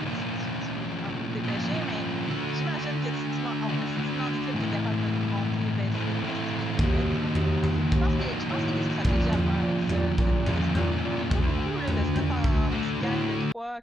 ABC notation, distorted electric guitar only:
X:1
M:4/4
L:1/8
Q:1/4=106
K:Bblyd
V:1 name="Distorted electric guitar"
[B,,F,B,_DF]4- [B,,F,B,DF] [B,,F,B,DF] [B,,F,B,DF]2 | [D,A,D^F]4- [D,A,DF] [D,A,DF] [D,A,DF]2 | [A,,E,A,CE]4- [A,,E,A,CE] [A,,E,A,CE] [A,,E,A,CE]2 | [_E,B,_E_G]4- [E,B,EG] [E,B,EG] [E,B,EG]2 |
[B,,F,B,_DF]4- [B,,F,B,DF] [B,,F,B,DF] [B,,F,B,DF]2 | [D,A,D^F]4- [D,A,DF] [D,A,DF] [D,A,DF]2 |]